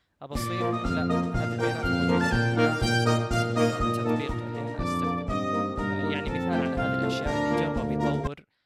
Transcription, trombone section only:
0.61 0.69 F3 medium
0.61 0.69 A#3 medium
1.10 1.18 F3 medium
1.10 1.18 A#3 medium
1.59 1.68 F3 medium
1.59 1.68 A#3 loud
2.08 2.17 F3 medium
2.08 2.17 A#3 medium
2.57 2.66 D#3 loud
2.57 2.66 A#3 loud
3.06 3.14 D#3 loud
3.06 3.14 A#3 medium
3.56 3.65 D#3 loud
3.56 3.65 A#3 loud
4.05 4.14 D#3 medium
4.05 4.14 A#3 medium
4.54 4.63 D3 medium
4.54 4.63 A#3 medium
5.03 5.12 D3 medium
5.03 5.12 A#3 medium
5.53 5.61 D#3 medium
5.53 5.61 A#3 medium
6.02 6.11 D#3 medium
6.02 6.11 A#3 medium
6.52 6.60 C3 medium
6.52 6.60 A3 medium
7.01 7.10 C3 medium
7.01 7.10 A3 medium
7.50 7.59 F3 medium
7.50 7.59 A#3 medium
8.00 8.08 F3 medium
8.00 8.09 A#3 medium

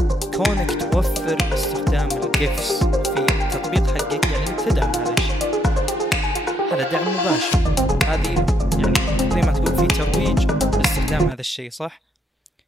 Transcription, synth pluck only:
0.10 0.14 C5 loud
0.22 0.28 G4 medium
0.33 0.43 G4 medium
0.45 0.49 F4 medium
0.57 0.67 G5 loud
0.69 0.75 F4 medium
0.81 0.84 F4 medium
0.93 0.99 G4 medium
1.04 1.11 C5 medium
1.16 1.26 D5 medium
1.28 1.38 G4 medium
1.40 1.44 F4 loud
1.52 1.55 C5 loud
1.63 1.70 G4 medium
1.75 1.85 G4 medium
1.87 1.91 F4 medium
1.99 2.08 G5 loud
2.11 2.17 F4 medium
2.22 2.26 F4 medium
2.34 2.41 G4 medium
2.46 2.52 C5 medium
2.58 2.67 D5 medium
2.70 2.79 G4 medium
2.81 2.85 F4 loud
2.93 2.97 C5 loud
3.05 3.11 G4 medium
3.17 3.26 G4 medium
3.28 3.32 F4 medium
3.40 3.50 G5 loud
3.52 3.59 F4 medium
3.64 3.68 F4 medium
3.76 3.82 G4 medium
3.87 3.94 C5 medium
3.99 4.09 D5 medium
4.11 4.21 G#4 medium
4.23 4.27 F4 loud
4.35 4.39 C5 loud
4.46 4.53 G4 medium
4.58 4.68 G#4 medium
4.70 4.74 F4 medium
4.82 4.92 G#5 loud
4.94 5.00 F4 medium
5.06 5.10 F4 medium
5.17 5.24 G4 medium
5.29 5.36 C5 medium
5.41 5.51 D5 medium
5.53 5.63 G#4 medium
5.65 5.69 F4 loud
5.76 5.80 C5 loud
5.88 5.95 G4 medium
6.00 6.10 G#4 medium
6.12 6.16 F4 medium
6.24 6.33 G#5 loud
6.35 6.42 F4 medium
6.47 6.51 F4 medium
6.59 6.66 G4 medium
6.71 6.77 C5 medium
6.83 6.87 F5 loud
6.95 7.01 F4 loud
7.06 7.16 G#4 medium
7.18 7.22 F4 medium
7.30 7.34 D#4 loud
7.42 7.46 F5 medium
7.54 7.60 F4 loud
7.65 7.72 D5 loud
7.77 7.84 C4 loud
7.89 7.96 G#4 loud
8.01 8.11 F5 medium
8.13 8.19 G#4 medium
8.25 8.28 G#4 medium
8.36 8.43 F4 loud
8.48 8.58 G#4 loud
8.60 8.70 D5 medium
8.72 8.76 G#4 medium
8.84 8.88 C5 medium
8.95 9.02 F4 loud
9.07 9.14 D5 loud
9.19 9.26 C4 loud
9.31 9.37 G#4 loud
9.43 9.52 F5 medium
9.54 9.61 G#4 medium
9.66 9.70 G#4 medium
9.78 9.85 F4 loud
9.90 10.00 G#4 loud
10.02 10.12 D5 medium
10.14 10.17 G#4 medium
10.25 10.29 C5 medium
10.37 10.44 F4 loud
10.49 10.56 D5 loud
10.61 10.67 C4 loud
10.73 10.79 G#4 loud
10.85 10.94 F5 medium
10.96 11.03 G#4 medium
11.08 11.12 G#4 medium
11.20 11.26 F4 loud

